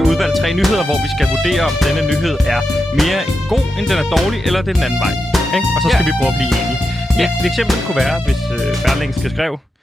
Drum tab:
HH |x-x-x-x-x-x-x-x-|x-x-x-x-x-x-x-x-|x-x-x-x-x-x-x-x-|x-x-x-x-x-x-x-x-|
CP |----x-------x---|----x-------x---|----x-------x---|----x-------x---|
SD |----o------oo---|----o-------o---|----o-------o---|----o------oo---|
FT |--o---o---o---o-|--o---o---o---o-|--o---o---o---o-|--o---o-------o-|
BD |o---o---o---o---|o---o---o---o---|o---o---o---o---|o---o---o---o---|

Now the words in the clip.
udvalgt tre nyheder, hvor vi skal vurdere, om denne nyhed er mere god, end den er dårlig, eller det er den anden vej. Ikke? Og så skal Ja. vi prøve at blive enige. Ja. Et, et eksempel kunne være, hvis øh, Berlingske skrev,